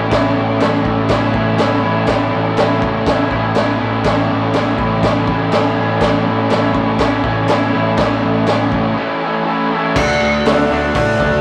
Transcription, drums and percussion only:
0.11 kick, snare, crash
0.60 snare, crash
0.85 kick
1.09 kick, snare, crash
1.34 kick
1.58 snare, crash
2.07 kick, snare, crash
2.57 snare, crash
2.82 kick
3.06 kick, snare, crash
3.31 kick
3.55 snare, crash
4.04 kick, snare, crash
4.54 snare, crash
4.78 kick
5.03 kick, snare, crash
5.27 kick
5.52 snare, crash
6.01 kick, snare, crash
6.50 snare, crash
6.75 kick
6.99 kick, snare, crash
7.24 kick
7.48 snare, crash
7.97 kick, snare, crash
8.47 snare, crash
8.72 kick
9.96 kick, crash
10.46 snare, open hi-hat
10.95 kick, open hi-hat
11.20 kick

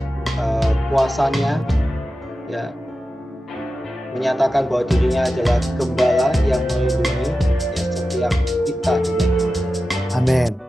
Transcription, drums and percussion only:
0.26 cross-stick, closed hi-hat
0.62 kick, closed hi-hat
0.98 closed hi-hat
1.34 cross-stick, closed hi-hat
1.69 kick, closed hi-hat
4.91 kick, closed hi-hat, shaker
5.10 shaker
5.25 closed hi-hat, shaker
5.45 kick, cross-stick, shaker
5.62 closed hi-hat, shaker
5.81 shaker
5.99 cross-stick, closed hi-hat, shaker
6.19 shaker
6.34 kick, closed hi-hat, shaker
6.53 shaker
6.70 closed hi-hat, shaker
6.89 shaker
7.05 cross-stick, closed hi-hat, shaker
7.24 shaker
7.41 kick, closed hi-hat, shaker
7.60 shaker
7.76 closed hi-hat, shaker
7.96 shaker
8.10 closed hi-hat, shaker
8.31 kick, cross-stick, shaker
8.47 closed hi-hat, shaker
8.66 shaker
8.84 closed hi-hat, shaker
9.04 shaker
9.20 kick, closed hi-hat, shaker
9.39 shaker
9.55 closed hi-hat, shaker
9.74 shaker
9.90 cross-stick, closed hi-hat, shaker
10.10 shaker
10.27 closed hi-hat, shaker

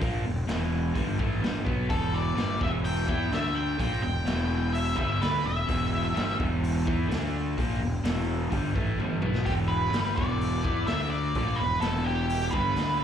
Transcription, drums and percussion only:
0.01 kick, open hi-hat
0.48 snare, open hi-hat
0.95 kick, open hi-hat
1.19 kick
1.43 snare, open hi-hat
1.67 kick
1.90 kick, open hi-hat
2.37 snare, open hi-hat
2.61 kick
2.85 open hi-hat
3.09 kick
3.32 snare, open hi-hat
3.80 kick, open hi-hat
4.27 snare, open hi-hat
4.74 open hi-hat
4.98 kick
5.22 snare, open hi-hat
5.69 kick, open hi-hat
6.16 snare, open hi-hat
6.40 kick
6.64 open hi-hat
6.87 kick
7.11 snare, open hi-hat
7.58 kick, open hi-hat
8.05 snare, open hi-hat
8.52 kick, open hi-hat
8.76 kick
9.00 high tom
9.22 mid tom
9.35 snare
9.46 kick, open hi-hat
9.93 snare, open hi-hat
10.18 kick
10.41 open hi-hat
10.65 kick
10.87 snare, open hi-hat
11.35 kick, open hi-hat
11.82 snare, open hi-hat
12.30 open hi-hat
12.53 kick
12.76 snare, open hi-hat

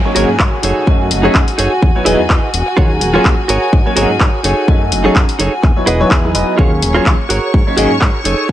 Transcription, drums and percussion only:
0.16 open hi-hat
0.39 kick, clap
0.63 open hi-hat
0.87 kick
1.11 open hi-hat
1.35 kick, clap
1.48 open hi-hat
1.59 open hi-hat
1.82 kick
2.06 open hi-hat
2.30 kick, clap
2.54 open hi-hat
2.78 kick
3.01 open hi-hat
3.25 kick, clap
3.49 open hi-hat
3.73 kick
3.97 open hi-hat
4.20 kick, clap
4.44 open hi-hat
4.68 kick
4.92 open hi-hat
5.16 kick, clap
5.29 open hi-hat
5.40 open hi-hat
5.63 kick, clap
5.87 open hi-hat
6.11 kick, clap
6.35 open hi-hat
6.59 kick
6.82 open hi-hat
7.06 kick, clap
7.30 open hi-hat
7.54 kick
7.78 open hi-hat
8.01 kick, clap
8.25 open hi-hat
8.49 kick

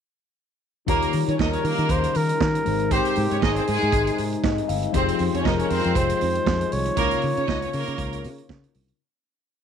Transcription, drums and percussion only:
0.88 kick, closed hi-hat
1.02 closed hi-hat
1.13 open hi-hat
1.28 closed hi-hat
1.39 kick, snare
1.53 closed hi-hat
1.65 open hi-hat
1.78 closed hi-hat
1.89 kick, closed hi-hat
2.03 closed hi-hat
2.15 open hi-hat
2.29 closed hi-hat
2.40 kick, snare
2.55 closed hi-hat
2.66 open hi-hat
2.79 closed hi-hat
2.91 kick, closed hi-hat
3.05 closed hi-hat
3.15 open hi-hat
3.31 closed hi-hat
3.42 kick, snare
3.56 closed hi-hat
3.67 open hi-hat
3.81 closed hi-hat
3.92 kick, closed hi-hat
4.07 closed hi-hat
4.18 open hi-hat
4.32 closed hi-hat
4.44 kick, snare
4.58 closed hi-hat
4.69 open hi-hat
4.83 closed hi-hat
4.94 kick, closed hi-hat
5.08 closed hi-hat
5.19 open hi-hat
5.34 closed hi-hat
5.45 kick, snare
5.59 closed hi-hat
5.70 open hi-hat
5.84 closed hi-hat
5.95 kick, closed hi-hat
6.09 closed hi-hat
6.21 open hi-hat
6.35 closed hi-hat
6.47 kick, snare
6.61 closed hi-hat
6.72 open hi-hat
6.85 closed hi-hat
6.97 kick, closed hi-hat
7.11 closed hi-hat
7.22 open hi-hat
7.37 closed hi-hat
7.48 kick, snare
7.62 closed hi-hat
7.73 open hi-hat
7.87 closed hi-hat
7.98 kick, closed hi-hat
8.13 closed hi-hat
8.24 open hi-hat
8.38 closed hi-hat
8.49 kick, snare
8.64 closed hi-hat
8.74 open hi-hat
8.88 closed hi-hat

